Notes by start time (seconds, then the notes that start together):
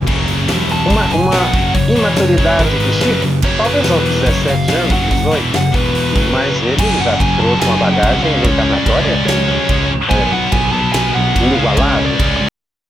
0.06 F#1 F#2 C#3 F#3, kick, crash
0.28 open hi-hat
0.48 E1 E2 B2 E3, snare, open hi-hat
0.69 A5, open hi-hat
0.89 F#1 F#2 C#3 F#3, kick, open hi-hat
1.11 F#1 F#2 C#3 G#5, open hi-hat
1.31 B1 B2 F#3 B3 F#5, snare, open hi-hat
1.53 F#1 F#2 C#3 F#3, kick, open hi-hat
1.74 F#1 F#2 C#3 C#5, kick, open hi-hat
1.95 E1 E2 B2 E3, open hi-hat
2.16 F#1 F#2 C#3 C#5, snare, open hi-hat
2.37 F#1 F#2 C#3 F#3, kick, open hi-hat
2.59 G#1 G#2 D#3 G#3 B4, kick, open hi-hat
2.80 open hi-hat
3.01 F#1 F#2 C#3 F#3, snare, open hi-hat
3.22 F#1 F#2 C#3, open hi-hat
3.42 F#1 F#2 C#3 F#3 C#5, kick, crash
3.64 B4, open hi-hat
3.84 E1 E2 B2 E3, snare, open hi-hat
4.05 open hi-hat
4.26 F#1 F#2 C#3 F#3 C#5, kick, open hi-hat
4.47 F#1 F#2 C#3 F5, open hi-hat
4.68 B1 B2 F#3 B3 F5, snare, open hi-hat
4.89 F#1 F#2 C#3 F#3 F#5, kick, open hi-hat
5.10 F#1 F#2 C#3, kick, open hi-hat
5.31 E1 E2 B2 E3, open hi-hat
5.52 F#1 F#2 C#3 F#5, snare, open hi-hat
5.72 E1 E2 B2 E3 B4, kick, open hi-hat
5.95 open hi-hat
6.14 F#1 F#2 C#3 F#3, kick, open hi-hat
6.76 F#1 F#2 C#3 F#3, kick, crash
6.80 G#5
6.99 F#1 F#5
7.20 F#1 G#5, kick, crash
7.39 F#1 F#2 C#3 F#3 A5
7.60 F#1 G#5, snare, crash
7.81 F#1 F#5
8.03 C2 F#2 C#3 F#3, kick, crash
8.23 C#2 C#3 G#3 C#4 F5
8.43 C#2 C#5, kick, crash
8.73 D5
8.85 C#2 C#3 G#3 C#4, kick, crash
9.05 C#2 D5
9.26 C#2 C#5, snare, crash
9.48 C#3 G#3 C#4
9.68 C#2 C#3 G#3 C#4, kick, crash
10.09 B1 B2 F#3 B3 G#5, kick, crash
10.31 B1 F#5
10.52 B1 G#5, kick, crash
10.72 B1 B2 F#3 B3 A5
10.93 B1 G#5, snare, crash
11.14 B1 F#5
11.35 F#1 B2 F#3 B3, kick, crash
11.54 C#2 C#3 F5
11.58 G#3 C#4
11.75 C#2 C#5, kick, crash
12.06 D5
12.19 C#2 C#3 G#3 C#4, kick, crash
12.37 D5
12.41 C#2